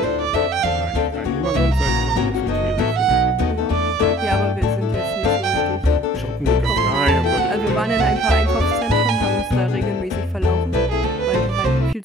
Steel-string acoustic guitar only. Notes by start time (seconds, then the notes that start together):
0.03 D3 F3 C4 D4 A4
0.33 D3 F3 C4 D4 A4
0.64 D3 F3 C4 D4 A4
0.95 D3 F3 C4 D4 A4
1.12 C4 D4 A4
1.24 C#3 E3 A#3 C#4 F#4
1.54 C#3 E3 A#3 C#4 F#4
1.86 C#3 E3 A#3 C#4 F#4
2.16 C#3 E3 A#3 C#4 F#4
2.34 A#3 C#4 F#4
2.47 D#3 F#3 B3 D#4 A4
2.78 D#3 F#3 B3 D#4 A4
3.09 D#3 F#3 B3 D#4 A4
3.38 D#3 F#3 B3 D#4 A4
3.58 B3 D#4 A4
3.69 E3 A3 D4 E4 A4
3.99 E3 A3 D4 E4 A4
4.30 E3 A3 D4 E4 A4
4.62 E3 A3 D4 E4 A4
4.81 D4 E4 A4
4.92 D3 F3 C4 D4 A4
5.23 D3 F3 C4 D4 A4
5.55 D3 F3 C4 D4 A4
5.85 D3 F3 C4 D4 A4
6.03 C4 D4 A4
6.15 E3 G3 C4 E4 A4
6.46 E3 G3 C4 E4 A4
6.76 E3 G3 C4 E4 A4
7.06 E3 G3 C4 E4 A4
7.24 C4 E4 A4
7.36 D3 A3 C4 F#4 A4
7.67 D3 A3 C4 F#4 A4
7.98 D3 A3 C4 F#4 A4
8.29 D3 A3 C4 F#4 A4
8.47 C4 F#4 A4
8.60 E3 B3 D4 G#4
8.90 E3 B3 D4 G#4
9.20 E3 B3 D4 G#4
9.51 E3 B3 D4 G#4
9.68 B3 D4 G#4
9.81 E3 G3 C4 E4 A4
10.10 E3 G3 C4 E4 A4
10.42 E3 G3 C4 E4 A4
10.73 E3 G3 C4 E4 A4
10.91 C4 E4 A4
11.03 D3 A3 C4 F4 A4
11.33 D3 A3 C4 F4 A4
11.65 D3 A3 C4 F4 A4